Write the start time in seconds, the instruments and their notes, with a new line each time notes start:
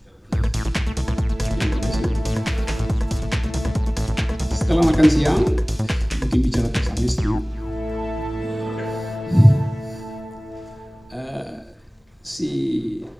0.33 ambient pad A2 A3, acid bass A2, analog synth pad E4, kick, closed hi-hat
0.44 analog synth bass A1, acid bass A3, cross-stick, closed hi-hat
0.54 analog synth bass A1, acid bass A2, analog synth pad A4, open hi-hat, ride
0.65 analog synth bass A1, acid bass A2, closed hi-hat
0.71 analog synth pad E5 A5
0.75 acid bass A2, kick, cross-stick, clap, closed hi-hat
0.87 analog synth bass C2, acid bass A3, closed hi-hat
0.97 analog synth bass C2, acid bass D#3, open hi-hat, ride
1.08 analog synth bass C2, acid bass A2, cross-stick, closed hi-hat
1.18 acid bass A2, kick, closed hi-hat
1.29 analog synth bass G1, acid bass A3, closed hi-hat
1.40 analog synth bass G1, acid bass A2, cross-stick, open hi-hat, ride
1.45 closed hi-hat
1.51 analog synth bass G1, acid bass A2, closed hi-hat
1.61 acid bass A2, kick, clap, closed hi-hat
1.72 analog synth bass A1, acid bass A3, cross-stick, closed hi-hat
1.82 analog synth bass A1, acid bass D#3, open hi-hat, ride
1.93 analog synth bass A1, acid bass A2, closed hi-hat
2.04 acid bass A2, kick, cross-stick, closed hi-hat
2.15 analog synth bass A1, acid bass A3, closed hi-hat
2.25 analog synth bass A1, acid bass A2, open hi-hat, ride
2.36 acid bass A2, analog synth bass A2, cross-stick, closed hi-hat
2.47 acid bass A2, kick, clap, closed hi-hat
2.58 analog synth bass A1, acid bass A3, closed hi-hat
2.68 analog synth bass A1, acid bass D#3, cross-stick, clap, open hi-hat, ride
2.79 analog synth bass A1, acid bass A2, closed hi-hat
2.90 acid bass A2, kick, closed hi-hat
3.01 analog synth bass G1, acid bass A3, cross-stick, closed hi-hat
3.11 analog synth bass G1, acid bass A2, kick, open hi-hat, ride
3.16 closed hi-hat
3.22 analog synth bass G1, acid bass A2, closed hi-hat
3.32 acid bass A2, kick, cross-stick, clap, closed hi-hat
3.43 analog synth bass C2, acid bass A3, closed hi-hat
3.54 analog synth bass C2, acid bass D#3, open hi-hat, ride
3.65 analog synth bass C2, acid bass A2, cross-stick, closed hi-hat
3.75 acid bass A2, kick, closed hi-hat
3.86 analog synth bass A1, acid bass A3, closed hi-hat
3.97 analog synth bass A1, acid bass A2, cross-stick, open hi-hat, ride
4.08 analog synth bass A1, acid bass A2, closed hi-hat
4.18 acid bass A2, kick, clap, closed hi-hat
4.29 analog synth bass C2, acid bass A3, cross-stick, closed hi-hat
4.40 analog synth bass C2, acid bass D#3, open hi-hat, ride
4.51 analog synth bass C2, acid bass A2, closed hi-hat
4.61 acid bass A2, kick, cross-stick, closed hi-hat
4.72 analog synth bass G1, acid bass A3, closed hi-hat
4.82 analog synth bass G1, acid bass A2, open hi-hat, ride
4.88 closed hi-hat
4.94 analog synth bass G1, acid bass A2, cross-stick, closed hi-hat
5.04 acid bass A2, kick, clap, closed hi-hat
5.15 analog synth bass A1, acid bass A3, closed hi-hat
5.25 analog synth bass A1, acid bass D#3, cross-stick, open hi-hat, ride
5.36 analog synth bass A1, acid bass A2, closed hi-hat
5.47 kick, closed hi-hat
5.58 analog synth bass A1, cross-stick, closed hi-hat
5.68 analog synth bass A1, open hi-hat, ride
5.79 analog synth bass A2, closed hi-hat
5.90 kick, cross-stick, clap, closed hi-hat
6.01 analog synth bass A1, closed hi-hat
6.11 analog synth bass A1, clap, open hi-hat, ride
6.22 analog synth bass A1, cross-stick, closed hi-hat
6.32 kick, closed hi-hat
6.44 analog synth bass G1, closed hi-hat
6.54 analog synth bass G1, kick, cross-stick, open hi-hat, ride
6.59 closed hi-hat
6.65 analog synth bass G1, closed hi-hat
6.75 kick, clap, closed hi-hat
6.86 analog synth bass C2, cross-stick, closed hi-hat
6.97 analog synth bass C2, open hi-hat, ride
7.08 analog synth bass C2, closed hi-hat
7.18 analog synth bass A1, acid bass A2, ambient pad A2 A3, analog synth pad E4, kick
7.25 analog synth pad A4
7.32 analog synth pad E5
7.38 analog synth pad A5